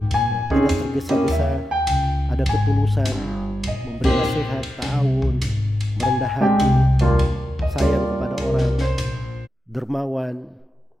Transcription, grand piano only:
0.14 0.51 G#5 medium
0.51 0.68 C4 medium
0.51 0.68 C#4 medium
0.51 0.68 D#4 medium
0.51 0.68 G#4 medium
1.09 1.27 A#3 medium
1.09 1.26 C#4 medium
1.09 1.26 E4 medium
1.09 1.27 G4 medium
1.09 1.29 D#5 medium
1.31 1.68 E5 medium
1.71 2.44 G5 medium
2.49 2.72 G#5 medium
3.67 4.05 D#5 medium
4.04 4.22 A#3 medium
4.04 4.22 C4 medium
4.04 4.22 D#4 medium
4.04 4.22 G4 medium
4.04 4.81 C5 medium
6.03 6.41 G#5 medium
6.41 6.58 G#3 medium
6.41 6.59 C4 medium
6.41 6.59 D4 medium
6.41 6.59 G4 medium
6.41 7.07 G5 medium
7.01 7.18 D#2 medium
7.01 7.18 G3 medium
7.01 7.18 A#3 medium
7.01 7.18 D4 medium
7.01 7.18 F4 medium
7.62 7.80 D#5 medium
7.79 8.71 G3 medium
7.79 8.71 A#3 soft
7.79 8.71 D4 soft
7.79 8.71 F4 medium
7.79 8.36 D5 medium
8.41 8.79 A#4 medium
8.81 9.47 C5 medium

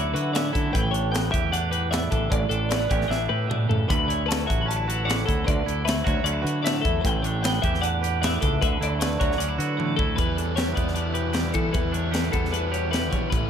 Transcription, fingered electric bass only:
0.00 0.13 D2 medium
0.14 0.52 D3 medium
0.55 0.73 D3 medium
0.75 1.30 A1 loud
1.34 2.08 E2 medium
2.12 2.31 A1 loud
2.32 2.49 A1 loud
2.50 2.88 A1 medium
2.91 3.09 A1 loud
3.10 3.28 A1 medium
3.29 3.67 A2 medium
3.70 3.88 A2 medium
3.90 4.46 D2 loud
4.49 5.24 A1 medium
5.29 5.46 D2 loud
5.48 5.65 D2 loud
5.66 6.03 D2 medium
6.07 6.23 D2 loud
6.24 6.43 D2 medium
6.44 6.82 D3 medium
6.85 7.03 E2 medium
7.05 7.60 A1 loud
7.64 8.38 E2 medium
8.43 8.61 C#2 loud
8.62 8.80 D2 loud
8.81 9.18 D2 medium
9.21 9.38 D2 medium
9.39 9.58 D2 medium
9.59 9.96 D3 medium
9.99 10.17 D2 medium
10.19 10.74 E2 medium
10.77 11.51 E2 medium
11.55 11.73 E3 medium
11.75 12.30 E2 medium
12.33 13.13 E2 medium
13.13 13.21 A#1 medium
13.32 13.49 A1 loud

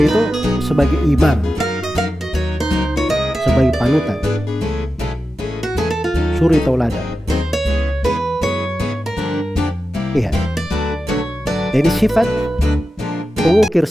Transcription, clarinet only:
0.00 0.11 F4 medium
0.09 0.33 D#4 medium
0.32 1.45 B3 medium
1.58 1.84 A#4 medium
1.82 1.96 F#4 medium
1.98 2.08 A#4 medium
2.21 2.34 F#4 medium
2.35 2.56 F#4 medium
2.60 2.94 D#4 medium
2.97 3.09 F4 medium
3.11 3.32 G#4 medium
3.33 3.69 G#4 medium
3.72 4.44 G#4 medium

